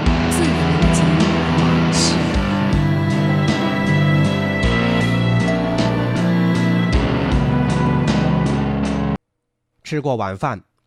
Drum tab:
RD |xxxxxx|------|------|------|
HH |------|xxxxxx|xxxxxx|xxxxxx|
SD |---o--|---o--|---o--|---o--|
BD |o-o---|oo----|o-----|oo----|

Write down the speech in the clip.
《自流井往事》。吃过晚饭，